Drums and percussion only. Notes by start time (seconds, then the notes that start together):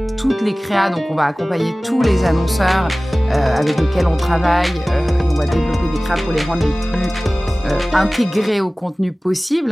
0.09 closed hi-hat
2.04 kick, closed hi-hat, crash
2.26 kick, closed hi-hat
2.48 closed hi-hat
2.69 clap
2.91 clap, closed hi-hat
3.13 kick, closed hi-hat
3.34 closed hi-hat
3.46 cross-stick
3.56 closed hi-hat
3.62 closed hi-hat
3.68 clap, closed hi-hat
3.73 closed hi-hat
3.78 kick, closed hi-hat
4.00 kick, closed hi-hat
4.22 closed hi-hat
4.65 clap, closed hi-hat
4.87 kick, closed hi-hat
5.08 kick, closed hi-hat
5.20 kick, cross-stick
5.30 closed hi-hat
5.36 closed hi-hat
5.42 closed hi-hat
5.47 closed hi-hat
5.52 kick, closed hi-hat
5.74 kick, closed hi-hat
5.96 closed hi-hat
6.17 clap
6.39 clap, closed hi-hat
6.61 kick, closed hi-hat
6.82 closed hi-hat
6.94 cross-stick
7.04 closed hi-hat
7.10 closed hi-hat
7.16 clap, closed hi-hat
7.21 closed hi-hat
7.26 kick, closed hi-hat
7.48 kick, open hi-hat
7.70 closed hi-hat
7.81 clap
8.13 clap, closed hi-hat
8.35 closed hi-hat